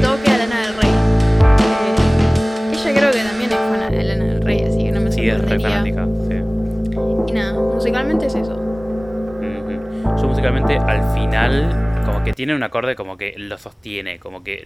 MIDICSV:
0, 0, Header, 1, 4, 480
1, 0, Start_track
1, 0, Key_signature, 0, "minor"
1, 0, Tempo, 769231
1, 509, Time_signature, 4, 2, 24, 8
1, 7696, End_track
2, 0, Start_track
2, 0, Title_t, "Tine electric piano"
2, 0, Program_c, 0, 4
2, 0, Control_c, 0, 64, 127
2, 0, Note_on_c, 0, 57, 81
2, 0, Note_on_c, 0, 69, 75
2, 0, Note_on_c, 0, 74, 81
2, 0, Note_on_c, 0, 79, 99
2, 479, Note_off_c, 0, 57, 0
2, 483, Note_off_c, 0, 69, 0
2, 488, Note_off_c, 0, 74, 0
2, 491, Note_off_c, 0, 79, 0
2, 513, Note_on_c, 0, 57, 75
2, 517, Note_on_c, 0, 69, 70
2, 520, Note_on_c, 0, 74, 72
2, 523, Note_on_c, 0, 79, 82
2, 849, Note_off_c, 0, 57, 0
2, 851, Note_off_c, 0, 69, 0
2, 853, Note_off_c, 0, 74, 0
2, 854, Note_off_c, 0, 79, 0
2, 873, Note_on_c, 0, 57, 92
2, 881, Note_on_c, 0, 69, 78
2, 891, Note_on_c, 0, 74, 79
2, 898, Note_on_c, 0, 79, 94
2, 2164, Note_off_c, 0, 57, 0
2, 2168, Note_off_c, 0, 69, 0
2, 2173, Note_off_c, 0, 74, 0
2, 2177, Note_off_c, 0, 79, 0
2, 2188, Note_on_c, 0, 57, 69
2, 2192, Note_on_c, 0, 69, 71
2, 2196, Note_on_c, 0, 74, 71
2, 2201, Note_on_c, 0, 79, 80
2, 2402, Note_off_c, 0, 57, 0
2, 2404, Note_off_c, 0, 69, 0
2, 2406, Note_off_c, 0, 74, 0
2, 2408, Note_off_c, 0, 79, 0
2, 2428, Note_on_c, 0, 57, 64
2, 2433, Note_on_c, 0, 67, 56
2, 2437, Control_c, 0, 64, 0
2, 2439, Note_on_c, 0, 71, 59
2, 2442, Note_on_c, 0, 72, 73
2, 2547, Control_c, 0, 64, 127
2, 2766, Note_off_c, 0, 57, 0
2, 2769, Note_off_c, 0, 67, 0
2, 2772, Note_off_c, 0, 71, 0
2, 2773, Note_off_c, 0, 72, 0
2, 2788, Note_on_c, 0, 57, 78
2, 2796, Note_on_c, 0, 67, 69
2, 2804, Note_on_c, 0, 71, 67
2, 2813, Note_on_c, 0, 72, 81
2, 4318, Note_off_c, 0, 57, 0
2, 4322, Note_off_c, 0, 67, 0
2, 4326, Note_off_c, 0, 71, 0
2, 4330, Note_off_c, 0, 72, 0
2, 4342, Note_on_c, 0, 57, 64
2, 4346, Note_on_c, 0, 67, 60
2, 4350, Note_on_c, 0, 71, 62
2, 4356, Note_on_c, 0, 72, 75
2, 4683, Note_off_c, 0, 57, 0
2, 4685, Note_off_c, 0, 67, 0
2, 4688, Note_off_c, 0, 71, 0
2, 4690, Note_off_c, 0, 72, 0
2, 4708, Note_on_c, 0, 57, 70
2, 4716, Note_on_c, 0, 67, 69
2, 4723, Note_on_c, 0, 71, 68
2, 4732, Note_on_c, 0, 72, 85
2, 6238, Note_off_c, 0, 57, 0
2, 6242, Note_off_c, 0, 67, 0
2, 6245, Note_off_c, 0, 71, 0
2, 6249, Note_off_c, 0, 72, 0
2, 6266, Note_on_c, 0, 57, 64
2, 6269, Note_on_c, 0, 69, 66
2, 6276, Note_on_c, 0, 74, 62
2, 6278, Control_c, 0, 64, 0
2, 6279, Note_on_c, 0, 79, 74
2, 6402, Control_c, 0, 64, 127
2, 6606, Note_off_c, 0, 57, 0
2, 6607, Note_off_c, 0, 69, 0
2, 6610, Note_off_c, 0, 74, 0
2, 6612, Note_off_c, 0, 79, 0
2, 6627, Note_on_c, 0, 57, 76
2, 6634, Note_on_c, 0, 69, 70
2, 6642, Note_on_c, 0, 74, 73
2, 6651, Note_on_c, 0, 79, 84
2, 7696, Note_off_c, 0, 57, 0
2, 7696, Note_off_c, 0, 69, 0
2, 7696, Note_off_c, 0, 74, 0
2, 7696, Note_off_c, 0, 79, 0
2, 7696, End_track
3, 0, Start_track
3, 0, Title_t, "Fingered electric bass"
3, 0, Program_c, 1, 33
3, 514, Note_on_c, 1, 33, 107
3, 881, Note_off_c, 1, 33, 0
3, 881, Note_on_c, 1, 31, 96
3, 977, Note_off_c, 1, 31, 0
3, 1235, Note_on_c, 1, 28, 88
3, 1472, Note_off_c, 1, 28, 0
3, 2430, Note_on_c, 1, 33, 75
3, 6247, Note_off_c, 1, 33, 0
3, 6275, Note_on_c, 1, 33, 85
3, 7696, Note_off_c, 1, 33, 0
3, 7696, End_track
4, 0, Start_track
4, 0, Title_t, "Drums"
4, 30, Note_on_c, 9, 51, 60
4, 92, Note_off_c, 9, 51, 0
4, 160, Note_on_c, 9, 51, 78
4, 168, Note_on_c, 9, 38, 102
4, 222, Note_off_c, 9, 51, 0
4, 230, Note_off_c, 9, 38, 0
4, 399, Note_on_c, 9, 51, 57
4, 462, Note_off_c, 9, 51, 0
4, 510, Note_on_c, 9, 51, 78
4, 518, Note_on_c, 9, 38, 101
4, 572, Note_off_c, 9, 51, 0
4, 580, Note_off_c, 9, 38, 0
4, 750, Note_on_c, 9, 51, 60
4, 812, Note_off_c, 9, 51, 0
4, 879, Note_on_c, 9, 36, 90
4, 941, Note_off_c, 9, 36, 0
4, 986, Note_on_c, 9, 51, 86
4, 994, Note_on_c, 9, 38, 113
4, 1049, Note_off_c, 9, 51, 0
4, 1057, Note_off_c, 9, 38, 0
4, 1228, Note_on_c, 9, 51, 71
4, 1236, Note_on_c, 9, 38, 55
4, 1290, Note_off_c, 9, 51, 0
4, 1299, Note_off_c, 9, 38, 0
4, 1367, Note_on_c, 9, 38, 44
4, 1430, Note_off_c, 9, 38, 0
4, 1469, Note_on_c, 9, 51, 71
4, 1531, Note_off_c, 9, 51, 0
4, 1599, Note_on_c, 9, 51, 39
4, 1662, Note_off_c, 9, 51, 0
4, 1711, Note_on_c, 9, 51, 65
4, 1773, Note_off_c, 9, 51, 0
4, 1849, Note_on_c, 9, 38, 48
4, 1911, Note_off_c, 9, 38, 0
4, 1950, Note_on_c, 9, 51, 76
4, 2012, Note_off_c, 9, 51, 0
4, 2189, Note_on_c, 9, 51, 55
4, 2252, Note_off_c, 9, 51, 0
4, 2429, Note_on_c, 9, 51, 73
4, 2491, Note_off_c, 9, 51, 0
4, 2557, Note_on_c, 9, 51, 36
4, 2619, Note_off_c, 9, 51, 0
4, 2669, Note_on_c, 9, 51, 60
4, 2731, Note_off_c, 9, 51, 0
4, 2804, Note_on_c, 9, 38, 43
4, 2867, Note_off_c, 9, 38, 0
4, 2905, Note_on_c, 9, 51, 73
4, 2967, Note_off_c, 9, 51, 0
4, 3146, Note_on_c, 9, 51, 58
4, 3208, Note_off_c, 9, 51, 0
4, 3285, Note_on_c, 9, 38, 29
4, 3347, Note_off_c, 9, 38, 0
4, 3388, Note_on_c, 9, 51, 71
4, 3451, Note_off_c, 9, 51, 0
4, 3628, Note_on_c, 9, 51, 58
4, 3691, Note_off_c, 9, 51, 0
4, 3867, Note_on_c, 9, 51, 72
4, 3930, Note_off_c, 9, 51, 0
4, 4108, Note_on_c, 9, 51, 55
4, 4170, Note_off_c, 9, 51, 0
4, 4239, Note_on_c, 9, 51, 37
4, 4302, Note_off_c, 9, 51, 0
4, 4348, Note_on_c, 9, 46, 70
4, 4410, Note_off_c, 9, 46, 0
4, 4484, Note_on_c, 9, 38, 40
4, 4546, Note_off_c, 9, 38, 0
4, 4587, Note_on_c, 9, 51, 60
4, 4649, Note_off_c, 9, 51, 0
4, 4828, Note_on_c, 9, 51, 76
4, 4890, Note_off_c, 9, 51, 0
4, 5069, Note_on_c, 9, 51, 59
4, 5077, Note_on_c, 9, 38, 47
4, 5131, Note_off_c, 9, 51, 0
4, 5139, Note_off_c, 9, 38, 0
4, 5207, Note_on_c, 9, 38, 36
4, 5269, Note_off_c, 9, 38, 0
4, 5311, Note_on_c, 9, 51, 74
4, 5373, Note_off_c, 9, 51, 0
4, 5552, Note_on_c, 9, 51, 65
4, 5614, Note_off_c, 9, 51, 0
4, 5790, Note_on_c, 9, 51, 77
4, 5852, Note_off_c, 9, 51, 0
4, 6028, Note_on_c, 9, 51, 57
4, 6091, Note_off_c, 9, 51, 0
4, 6269, Note_on_c, 9, 51, 79
4, 6332, Note_off_c, 9, 51, 0
4, 6396, Note_on_c, 9, 51, 39
4, 6458, Note_off_c, 9, 51, 0
4, 6509, Note_on_c, 9, 51, 60
4, 6571, Note_off_c, 9, 51, 0
4, 6645, Note_on_c, 9, 38, 46
4, 6707, Note_off_c, 9, 38, 0
4, 6748, Note_on_c, 9, 51, 76
4, 6811, Note_off_c, 9, 51, 0
4, 6986, Note_on_c, 9, 51, 59
4, 7048, Note_off_c, 9, 51, 0
4, 7126, Note_on_c, 9, 38, 32
4, 7188, Note_off_c, 9, 38, 0
4, 7227, Note_on_c, 9, 51, 68
4, 7290, Note_off_c, 9, 51, 0
4, 7467, Note_on_c, 9, 51, 61
4, 7529, Note_off_c, 9, 51, 0
4, 7696, End_track
0, 0, End_of_file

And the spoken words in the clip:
toque a Lana del Rey. Ella creo que también es fan de Lana del Rey, así que no me Sí, es re sorprendería. fanática, sí. y nada, musicalmente es eso. Yo musicalmente al final como que tiene un acorde como que lo sostiene, como que